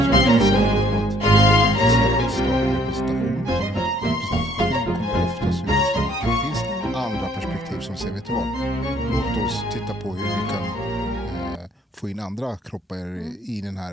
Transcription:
Already playing: viola section C#4
0.11 double bass section C2, cello section C3, viola section C4, violin section F5 C6
0.26 cello section A#2, viola section A#3, violin section C#5 A#5
0.39 double bass section G1, cello section G2, viola section G3, violin section A#4 G5
0.53 double bass section G#1, cello section G#2, viola section G#3, violin section C5 G#5
1.22 double bass section G#1, cello section G#2, viola section G#3 F4, violin section F5 C6
1.36 viola section C4 G#4
1.50 viola section G#3 F4
1.63 viola section C4 G#4
1.77 double bass section A#1, cello section A#2, viola section A#3 G4, violin section C#5 A#5
1.91 viola section C#4 A#4
2.05 viola section A#3 G4
2.19 viola section C#4 A#4, violin section C5 G#5
2.33 double bass section C2, cello section C3, viola section G3 F4, violin section C5 G5
2.47 viola section C4 G4
2.62 viola section G3 F4
2.76 viola section C4 G4
2.91 double bass section C2, cello section C3, viola section G3
3.19 viola section A#3
3.46 double bass section F1, cello section F2, viola section C4 F4, violin section C5 G#5
3.60 violin section D#5 C6
3.74 double bass section F1, cello section F2, viola section C4 F4, violin section C#5 A#5
4.02 double bass section E1, cello section E2, viola section A#3 G4, violin section E5 C6
4.30 double bass section E1, cello section E2, viola section A#3 G4, violin section F5 C#6
4.58 double bass section F1, cello section F2, viola section G#3 F4, violin section F5 C6
4.72 violin section C#5 A#5
4.86 double bass section F1, cello section F2, viola section G#3 F4
5.00 violin section C5 G#5
5.13 double bass section F1, cello section F2, viola section G#3 F4
5.41 double bass section F1, cello section F2, viola section G#3 F4
5.67 double bass section C#2, cello section C#3, viola section G#3 F4, violin section C#5 A#5
5.95 double bass section C#2, cello section C#3, viola section G#3 F4, violin section D#5 C6
6.09 violin section G5 D#6
6.23 double bass section A#1, cello section A#2, viola section A#3 F4, violin section F5 C#6
6.53 double bass section A#1, cello section A#2, viola section A#3 F4, violin section C#5 A#5
6.82 double bass section C2, cello section C3, viola section G3 E4, violin section C5 G5
7.13 double bass section C2, cello section C3, viola section G3 E4
7.42 double bass section C2, cello section E3, viola section G3 E4
7.71 double bass section C2, cello section C3, viola section G3 E4
7.99 double bass section G#1, cello section G#2, viola section G#3, violin section G#4 G#5
8.27 double bass section A#1, cello section A#2, viola section A#3, violin section A#4 A#5
8.54 double bass section C2, cello section C3, viola section C4, violin section C5 C6
8.83 double bass section C#2, cello section C#3, viola section C#4, violin section C#5 C#6
8.96 cello section A#2, viola section A#3, violin section A#4 A#5
9.09 double bass section C2, cello section C3, viola section C4, violin section C5 C6
9.23 double bass section A#1, cello section A#2, viola section A#3, violin section A#4 A#5
9.50 double bass section G#1, cello section G#2, viola section G#3, violin section G#4 G#5
10.19 double bass section G#1, cello section G#2, viola section G#3 F4, violin section F4 C5 C6
10.46 viola section C4 G#4, violin section G#4 F5 C#6
10.62 violin section C6
10.74 double bass section A#1, cello section A#2, viola section A#3 G4, violin section A#4 C#5 A#5
11.03 viola section G3 A#4, violin section G4 A#4
11.17 violin section G#5
11.31 double bass section C2, cello section C3, viola section F3 F4, violin section F4 C5 G5

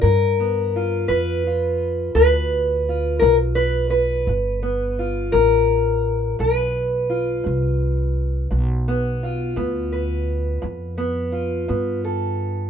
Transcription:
Already playing: steel-string acoustic guitar B3
0.01 upright bass G2, steel-string acoustic guitar G2 A#4
0.40 steel-string acoustic guitar B3
0.76 steel-string acoustic guitar F4
1.08 upright bass F2, steel-string acoustic guitar G2 B4
1.47 steel-string acoustic guitar F4
2.15 upright bass D2, steel-string acoustic guitar G2 B4
2.89 steel-string acoustic guitar F4
3.19 upright bass B1, steel-string acoustic guitar G2 A#4
3.55 steel-string acoustic guitar B4
3.90 steel-string acoustic guitar B4
4.27 upright bass G1, steel-string acoustic guitar G2
4.63 steel-string acoustic guitar B3
4.99 steel-string acoustic guitar F4
5.32 upright bass A1, steel-string acoustic guitar G2 A#4
6.39 upright bass B1, steel-string acoustic guitar G2 B4
7.10 steel-string acoustic guitar F4
7.44 upright bass C2, steel-string acoustic guitar G2
8.51 upright bass B1, steel-string acoustic guitar G2
8.88 steel-string acoustic guitar B3
9.23 steel-string acoustic guitar F4
9.56 upright bass D2, steel-string acoustic guitar G2 B3
9.92 steel-string acoustic guitar B4
10.62 upright bass F2, steel-string acoustic guitar G2
10.98 steel-string acoustic guitar B3
11.32 steel-string acoustic guitar F4
11.68 steel-string acoustic guitar G2 B3, upright bass G2
12.05 steel-string acoustic guitar A4

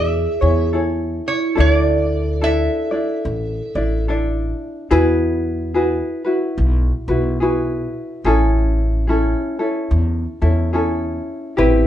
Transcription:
Already playing: upright bass E2, ukulele E4 G#4, vibraphone G#4, resonator guitar played with a steel bar E5
0.41 upright bass E2, ukulele E4 G#4 C#5
0.73 ukulele E4 G#4 A4 C#5
1.27 vibraphone E4, resonator guitar played with a steel bar C#5
1.55 upright bass D2, ukulele D4 E4 A4 D5
1.60 resonator guitar played with a steel bar C#5
1.71 resonator guitar played with a steel bar D5
2.41 ukulele D4 E4 A4 D5, vibraphone A4, resonator guitar played with a steel bar E5
2.91 ukulele D4 E4 D5
3.25 upright bass A1
3.75 upright bass A1, ukulele D4 E4 D5
4.08 ukulele D4 E4 A4 D5
4.91 upright bass E2, ukulele E4 F#4 G#4 B4
5.74 ukulele E4 F#4 G#4 B4
6.25 ukulele E4 F#4 B4
6.58 upright bass B1
7.08 upright bass B1, ukulele E4 F#4 B4
7.40 ukulele E4 F#4 G#4 B4
8.24 upright bass A1, ukulele C#4 E4 G#4 A4
9.07 ukulele C#4 E4 G#4 A4
9.59 ukulele C#4 E4 A4
9.91 upright bass E2
10.41 upright bass E2, ukulele C#4 E4 A4
10.73 ukulele C#4 E4 G#4 A4
11.57 upright bass A1, ukulele C4 E4 G4 B4

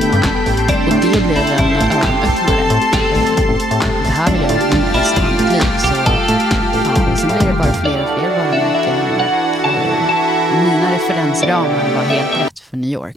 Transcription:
Already playing: analog polysynth A3 B3 G4, clean electric guitar A4, analog synth pad A4 G5 B5
0.01 synth pluck A3, closed hi-hat
0.13 analog synth bass G2, synth pluck G4, closed hi-hat
0.23 analog synth bass G1, synth pluck G3, kick, snare, clap, closed hi-hat
0.35 synth pluck B3
0.46 analog synth bass A1, synth pluck A3, analog polysynth A3 C4 G4, analog synth pad A4 C6, open hi-hat
0.57 closed hi-hat
0.68 synth pluck G3, clean electric guitar D4, kick, closed hi-hat
0.79 synth pluck C4
0.91 analog synth bass A2, synth pluck A3, closed hi-hat
1.02 synth pluck G4, closed hi-hat
1.13 analog synth bass A1, synth pluck G3, kick, snare, closed hi-hat
1.25 synth pluck C4
1.36 analog synth bass A1, synth pluck A3, clean electric guitar E4, open hi-hat
1.47 synth pluck G4, closed hi-hat
1.58 analog synth bass A1, synth pluck G3, clean electric guitar E4, kick, closed hi-hat
1.69 synth pluck C4
1.80 analog synth bass A1, synth pluck A3, closed hi-hat
1.92 synth pluck G4, closed hi-hat
2.03 analog synth bass A1, synth pluck G3, clean electric guitar G4, kick, snare, clap, closed hi-hat
2.14 synth pluck C4
2.25 analog synth bass B1, synth pluck A3, analog synth pad A5, open hi-hat
2.36 closed hi-hat
2.48 analog synth bass A1, synth pluck G3, clean electric guitar A4, kick, closed hi-hat
2.59 synth pluck C4
2.70 analog synth bass A2, synth pluck A3, closed hi-hat
2.81 synth pluck G4, closed hi-hat
2.93 analog synth bass A1, synth pluck G3, clean electric guitar A4, kick, snare, closed hi-hat
3.04 synth pluck C4
3.15 analog synth bass A1, synth pluck A3, open hi-hat
3.26 synth pluck G4, closed hi-hat
3.37 synth pluck G3, kick, closed hi-hat
3.48 analog synth bass A1, synth pluck C4
3.60 synth pluck A3, closed hi-hat
3.71 analog synth bass A2, synth pluck G4, closed hi-hat
3.82 analog synth bass A2, synth pluck G3, kick, snare, clap, closed hi-hat
3.93 synth pluck C4
4.04 analog synth bass A1, synth pluck A3, open hi-hat
4.16 closed hi-hat
4.27 analog synth bass A1, synth pluck G3, analog polysynth A3 F4 G4, clean electric guitar D4, analog synth pad G4 F5, kick, closed hi-hat
4.38 synth pluck F4
4.49 analog synth bass A2, synth pluck A3, closed hi-hat
4.61 synth pluck G4, closed hi-hat
4.72 analog synth bass A1, synth pluck G3, kick, snare, closed hi-hat
4.83 synth pluck F4
4.94 analog synth bass A1, synth pluck A3, clean electric guitar E4, open hi-hat
5.05 synth pluck G4, closed hi-hat
5.16 analog synth bass A1, synth pluck G3, clean electric guitar F4, kick, closed hi-hat
5.28 synth pluck F4
5.39 analog synth bass A1, synth pluck A3, closed hi-hat
5.50 synth pluck G4, closed hi-hat
5.61 analog synth bass B1, synth pluck G3, kick, snare, clap, closed hi-hat
5.72 synth pluck F4
5.83 analog synth bass B1, synth pluck A3, clean electric guitar G4, open hi-hat
5.95 closed hi-hat
6.06 analog synth bass A1, synth pluck G3, clean electric guitar A4, kick, closed hi-hat
6.17 synth pluck F4
6.28 analog synth bass A2, synth pluck A3, closed hi-hat
6.40 synth pluck G4, closed hi-hat
6.51 analog synth bass A1, synth pluck G3, kick, snare, closed hi-hat
6.62 synth pluck F4
6.73 analog synth bass A1, synth pluck A3, open hi-hat
6.84 synth pluck G4, closed hi-hat
6.95 synth pluck G3, kick, closed hi-hat
7.07 analog synth bass A1, synth pluck F4
7.18 synth pluck A3, closed hi-hat
7.29 analog synth bass A2, synth pluck G4, closed hi-hat
7.40 analog synth bass A1, synth pluck G3, kick, closed hi-hat, high tom
7.52 synth pluck F4, mid tom
7.63 analog synth bass B1, synth pluck A3, mid tom, open hi-hat
7.74 closed hi-hat, floor tom
7.85 analog synth pad E3 D4 F#4, analog polysynth D4 E4 F#4 A4, clean electric guitar D5
8.53 clean electric guitar E5
8.75 clean electric guitar E5
9.19 clean electric guitar F#5
9.64 analog synth pad E4, clean electric guitar A5
10.09 clean electric guitar A5
11.43 analog synth pad B2 A3 G4, analog polysynth B3 D4 G4 A4, clean electric guitar D5
12.10 clean electric guitar E5
12.32 clean electric guitar E5

